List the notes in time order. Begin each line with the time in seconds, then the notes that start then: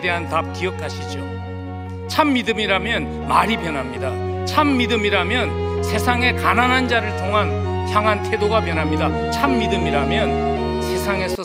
0.07 F#2 A#3 A#4 G#5
0.27 C#4
0.46 F#4
0.67 A#4
0.88 F#4 F#5
1.08 C#4
1.27 A#3
1.46 C#4
1.66 F#4
1.86 A#4
2.06 F#4
2.26 C#4
2.45 D#2 F#4 A#4
3.22 G#4 A#4 F5
3.59 D#5
3.95 F#2 F#4
4.32 C#5
4.68 F2 G#4 B4
5.05 G#4
5.41 G#4
5.77 F4
6.12 F4 A#4
6.53 G#4
6.90 F#2 F#4 A#4 D#5
7.28 G#4
7.64 F#4 A#5
8.01 G#5
8.37 F2 F4 G#4
8.72 D#4 A#4 F#5
9.09 D#2 A#4 F5
9.47 F#4
9.83 G#4
10.20 F#4
10.55 F#4 A#4 D#5
11.27 D#2 F#4 G#4 C#5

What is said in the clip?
대한 답 기억하시죠? 참 믿음이라면 말이 변합니다. 참 믿음이라면 세상의 가난한 자를 통한 향한 태도가 변합니다. 참 믿음이라면 세상에서